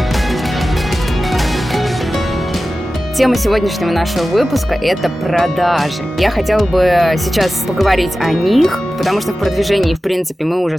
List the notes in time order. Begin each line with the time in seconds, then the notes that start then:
Already playing: D#2 D#3 G#3 C4 D#4 F#4 C5 D#5
0.11 D#1 D#2 D#3, kick, floor tom
0.31 F#3
0.51 A#3 D#4
0.72 F#3, floor tom
0.91 A#2 A#4, snare
1.14 F#3
1.32 D#3 F#4 A#4, kick, floor tom
1.54 F#3
1.73 A#1 A#2 G#4 A#4
1.94 F#3
2.13 A#3 F#4 C#5
2.35 F#3
2.54 A#2 D#4, snare
2.75 F#3
2.94 D#3 F#4 D#5, floor tom
3.15 F#3
3.34 G#1 G#2 G#3 C#5, kick, floor tom
3.56 D#4
3.75 D#4 F#4
3.96 D#4, floor tom
4.16 D#3 B4, snare
4.38 D#4
4.56 B3 F#4 D#5, kick, floor tom
4.79 D#4
4.97 D#2 D#3 B4
5.19 D#4
5.38 F#4 C#5
5.59 D#4
5.78 D#3 D#4, snare
5.99 D#4
6.18 B3 F#4 D#5, kick, floor tom
6.39 D#4, floor tom
6.59 D#1 D#2 A#2 D#3 F#3, kick, floor tom
6.80 F#3
7.00 A#3 D#4
7.20 F#3, floor tom
7.41 A#2 A#4, snare
7.62 F#3
7.81 D#3 F#4 A#4, kick, floor tom
8.03 F#3
8.21 A#1 A#2 G#4 A#4
8.42 F#3
8.62 A#3 F#4 C#5
8.84 F#3
9.03 A#2 D#4, snare
9.25 F#3
9.43 D#3 F#4 D#5, floor tom
9.65 F#3
9.83 F1 F2 D#3 G#3 B3, kick, floor tom